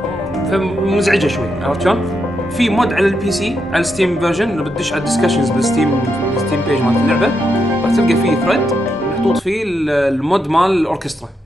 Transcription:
<<
  \new Staff \with { instrumentName = "Grand piano" } { \time 4/4 \key f \mixolydian \tempo 4 = 102 c''16 d''16 f''16 r8 c''16 ees''16 f''16 c''16 ees''16 d''16 c''16 d''16 a'16 f''16 c''16 | c''16 d''16 f''16 r8 c''16 ees''16 f''16 c''16 ees''16 d''16 c''16 d''16 a'16 f''16 c''16 | \key g \minor c''16 d''16 g''16 g'16 g''16 c''16 f''16 g''16 c''16 f''16 d''16 c''16 d''16 bes'16 g''16 c''16 | c''16 d''16 g''16 g'16 g''16 c''16 f''16 g''16 c''16 f''16 d''16 c''16 d''16 bes'16 g''16 c''16 | }
  \new Staff \with { instrumentName = "String section" } { \time 4/4 \key f \mixolydian r1 | r1 | \key g \minor <f' bes'>1~ | <f' bes'>2.~ <f' bes'>8. r16 | }
  \new Staff \with { instrumentName = "Grand piano" } { \time 4/4 \key f \mixolydian r8 ees'16 a'16 r16 g'16 f'16 r16 c'16 r8. f'16 r16 d'16 r16 | r8 ees'16 a'16 r16 g'16 f'16 r16 c'16 r8. f'16 r16 d'16 r16 | \key g \minor r8 d'16 f'16 c''16 r16 bes'16 g'16 r16 c'16 g'16 r8 g'16 r16 d'16 | r8 d'16 f'16 c''16 r16 bes'16 g'16 r16 c'16 g'16 r8 g'16 r16 d'16 | }
  \new Staff \with { instrumentName = "Harp" } { \clef bass \time 4/4 \key f \mixolydian <d f g>8 g4~ g16 c8. c16 f8 c16 g8 | d8 g4~ g16 c8. c16 f8 c16 g8 | \key g \minor d16 g16 bes8. bes8 c8. c16 g8 c16 bes8 | d16 g16 bes8. bes8 c8. c16 g8 c16 bes8 | }
  \new Staff \with { instrumentName = "Cello" } { \clef bass \time 4/4 \key f \mixolydian f,1~ | f,1 | \key g \minor g,1~ | g,1 | }
>>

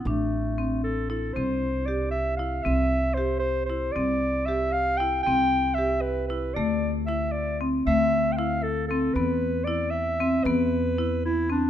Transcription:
<<
  \new Staff \with { instrumentName = "Clarinet" } { \time 5/8 \key c \major \tempo 4 = 115 a4. a'8 a'8 | c''4 d''8 e''8 f''8 | e''4 c''8 c''8 c''8 | d''4 e''8 f''8 g''8 |
g''4 e''8 b'8 b'8 | d''4 e''8 d''8 r8 | e''8.~ e''32 g''32 f''8 a'8 a'8 | b'4 d''8 e''4 |
b'4. e'8 d'8 | }
  \new Staff \with { instrumentName = "Marimba" } { \time 5/8 \key c \major d'4 c'4 e'8 | c'4 g'4 e'8 | c'4 g'4 e'8 | c'4 g'4 e'8 |
c'4 g'4 e'8 | a4 e'4 c'8 | a4 e'4 c'8 | b4 e'4 c'8 |
b4 e'4 c'8 | }
  \new Staff \with { instrumentName = "Upright bass" } { \clef bass \time 5/8 \key c \major a,,2~ a,,8 | c,2~ c,8 | c,2~ c,8 | c,2~ c,8 |
c,2~ c,8 | d,2~ d,8 | d,2~ d,8 | e,2~ e,8 |
e,2~ e,8 | }
>>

